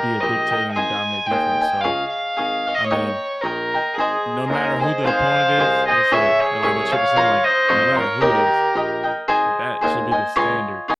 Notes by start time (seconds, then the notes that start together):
Already playing: G4 A#4 D#5 G5
0.20 A#1 G4 A#4 D#5 G5
0.50 A#4 D#5 G5
0.72 G#4 D#5 G#5
0.76 G#1 C5 G#5
1.26 G5
1.30 D#2 G#4 C5 D#5 G#5
1.61 C5 D#5 G#5
1.81 G#4 C#5 D#5 F5
1.85 C#2 F5
2.10 F5
2.37 G#1 G#4 C#5 D#5 F5
2.67 C#5 D#5 F5
2.75 D#5
2.87 C#5 D#5 G5
2.92 D#2 A#5
3.41 A#1 A#4 C#5 D#5 G5
3.45 A#5
3.74 D#5 G5 A#5
3.94 G#1 G#4
3.98 G#4 C5 D#5 G#5
4.49 D#2 D#4 G#4 A#4
4.54 C5 D#5 G#5
4.78 G#4 C5 G#5
4.83 C5 D#5
5.05 G#1 G#4 C5 D#5 F5 G#5
5.58 C2 G#4 C5 D#5 G#5
5.87 C5 D#5 G#5
6.12 C#2 G#4 C#5 E5 G#5
6.40 G#4 C#5
6.63 C2 G#4 C#5 E5 G#5
6.92 C#5 F5
7.16 A#1 C#5 F5 A#5 C6
7.44 C5 D#5
7.68 F2 C#5 F5 A#5 C6
7.96 A#4 C#5 F5 A#5 C6
8.21 D#2 G4 A#4 D#5 G5
8.75 A#1 G4 A#4 D#5 G5
9.03 A#4 D#5 G5
9.28 G#1 G#4 C5 D#5 G#5
9.81 D#2 G#4 C5 D#5 G#5
10.11 C5 D#5 G#5
10.36 C#2 F4 C#5 D#5 G#5
10.88 G#1 F4 C#5 D#5 G#5